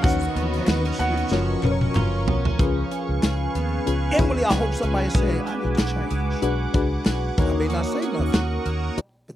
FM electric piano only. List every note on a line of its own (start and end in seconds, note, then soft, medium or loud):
0.04 1.10 C#4 medium
0.04 1.10 D#4 medium
0.04 1.11 F#4 medium
0.04 1.11 B4 medium
0.04 1.11 C#5 medium
1.31 1.58 C#4 medium
1.31 1.59 F4 medium
1.31 1.59 F#4 medium
1.31 1.59 A#4 medium
1.31 1.59 C#5 medium
1.64 2.44 C#4 medium
1.64 2.45 A#4 medium
1.64 1.71 B4 medium
1.71 2.48 C#5 medium
2.59 3.66 C#4 medium
2.59 3.66 F4 medium
2.59 3.66 G#4 medium
2.59 3.66 B4 medium
3.86 4.14 C#4 medium
3.86 4.14 F4 medium
3.86 4.14 G#4 medium
3.86 4.14 B4 medium
4.18 4.99 C#4 medium
4.18 4.99 F4 medium
4.18 5.00 G#4 medium
4.18 5.00 B4 loud
5.14 6.21 D4 medium
5.14 6.21 F#4 medium
5.14 6.21 G#4 medium
5.14 6.22 B4 loud
6.42 6.69 D4 medium
6.42 6.69 F#4 medium
6.42 6.69 G#4 medium
6.42 6.70 B4 medium
6.74 7.38 D4 loud
6.74 7.37 F#4 medium
6.74 7.38 G#4 medium
6.74 7.38 B4 loud
7.38 8.44 D#4 loud
7.38 8.44 F#4 medium
7.38 8.45 A#4 medium
7.38 8.45 C#5 loud
8.98 9.01 D#4 medium
8.98 9.01 F#4 medium
8.98 9.01 A#4 medium